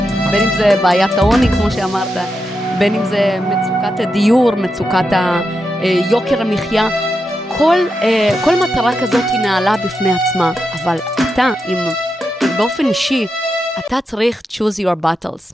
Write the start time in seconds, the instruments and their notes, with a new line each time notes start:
Already playing: 808-style bass E1, string section E3 G3 B3 G4
0.08 808-style bass F#1, violin section E5, closed hi-hat
0.40 closed hi-hat
0.70 violin section D5, cross-stick, closed hi-hat
0.91 violin section E5, closed hi-hat
1.11 violin section D5, closed hi-hat
1.22 808-style bass E1, kick, closed hi-hat
1.32 violin section E5, snare, clap, closed hi-hat
1.42 808-style bass E2, kick, closed hi-hat
1.52 cross-stick, open hi-hat
1.63 808-style bass F#1
1.70 harp B2 B3 F#4, string section D3 F#3 B3 F#4, violin section F#5, downlifter
1.75 harp D5
2.35 violin section E5
2.56 violin section F#5
2.96 violin section D5
3.17 violin section E5
3.38 violin section F#5
3.99 violin section E5
4.41 violin section D5
4.61 violin section E5
4.80 harp B2 B3 F#4 D5, violin section F#5
5.00 harp E3 E4 G4, string section E3 G3 G4, violin section E5
5.04 harp B4
5.64 violin section D5
5.84 violin section E5
6.25 violin section C#5
6.46 violin section D5
6.66 violin section E5, riser
7.28 violin section D5
7.49 violin section E5
7.69 violin section D5
7.90 violin section E5
8.28 harp B2 B3 F#4, violin section F#5, closed hi-hat, crash
8.33 harp D5
8.62 closed hi-hat
8.92 violin section E5, cross-stick, closed hi-hat
9.13 violin section F#5, snare, clap, closed hi-hat
9.33 closed hi-hat
9.43 closed hi-hat
9.54 violin section D5
9.74 violin section E5, closed hi-hat
9.95 violin section F#5, closed hi-hat
10.26 closed hi-hat
10.56 violin section E5, cross-stick, closed hi-hat
10.77 closed hi-hat
10.98 violin section D5, closed hi-hat
11.08 closed hi-hat
11.13 closed hi-hat
11.18 violin section E5, snare, clap, closed hi-hat
11.23 closed hi-hat
11.29 closed hi-hat
11.39 violin section F#5
11.59 violin section E5, closed hi-hat
11.90 closed hi-hat
12.21 violin section D5, cross-stick, closed hi-hat
12.42 violin section E5, snare, clap, closed hi-hat
12.62 closed hi-hat
12.72 closed hi-hat
12.83 violin section C#5
13.03 violin section D5, closed hi-hat
13.24 violin section E5